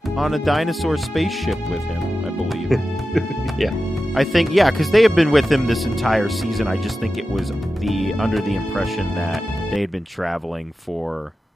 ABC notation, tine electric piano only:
X:1
M:4/4
L:1/8
Q:"Swing 16ths" 1/4=123
K:F#m
V:1 name="Tine electric piano"
[A,CEG]8 | [G,A,CEF]6- [G,A,CEF] [A,CEF]- | [A,CEF]6- [A,CEF] [A,CE^EF]- | [A,CE^EF]6- [A,C=E^EF] z |
[A,CEA]8 |]